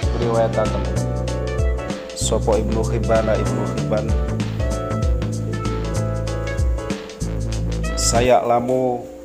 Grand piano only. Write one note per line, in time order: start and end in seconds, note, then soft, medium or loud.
0.03 0.77 D4 loud
0.03 0.77 F#4 medium
0.03 0.77 A4 medium
0.03 0.77 C#5 loud
0.85 0.94 D4 medium
0.85 0.94 F#4 medium
0.85 0.94 A4 medium
0.85 0.94 C#5 medium
0.97 1.19 D4 medium
0.97 1.19 F#4 medium
0.97 1.19 A4 medium
0.97 1.19 D5 medium
1.28 1.74 D4 medium
1.28 1.74 F#4 medium
1.28 1.74 A4 medium
1.28 1.74 C#5 medium
1.78 1.87 D4 loud
1.78 1.87 F#4 medium
1.78 1.87 A4 medium
1.78 1.87 C#5 loud
3.34 3.44 D4 medium
3.34 3.45 F#4 medium
3.34 3.45 A4 medium
3.34 3.45 B4 medium
3.46 3.68 D4 medium
3.46 3.68 F#4 medium
3.46 3.68 A4 medium
3.46 3.68 C#5 loud
4.09 4.31 D4 medium
4.09 4.31 F#4 medium
4.09 4.31 A4 medium
4.09 4.31 D5 loud
4.59 4.69 D4 medium
4.59 4.69 F#4 medium
4.59 4.69 A4 medium
4.59 4.69 C#5 medium
4.71 4.86 D4 medium
4.71 4.86 F#4 medium
4.71 4.86 A4 medium
4.71 4.86 C#5 loud
5.84 5.94 E4 medium
5.84 5.94 G#4 medium
5.84 5.94 B4 medium
5.84 5.94 C#5 medium
5.96 6.18 E4 medium
5.96 6.18 G#4 medium
5.96 6.18 B4 medium
5.96 6.18 E5 medium
6.27 6.73 E4 medium
6.27 6.73 G#4 medium
6.27 6.73 B4 medium
6.27 6.73 C#5 medium
6.78 6.87 E4 loud
6.78 6.87 G#4 medium
6.78 6.87 B4 medium
6.78 6.87 C#5 loud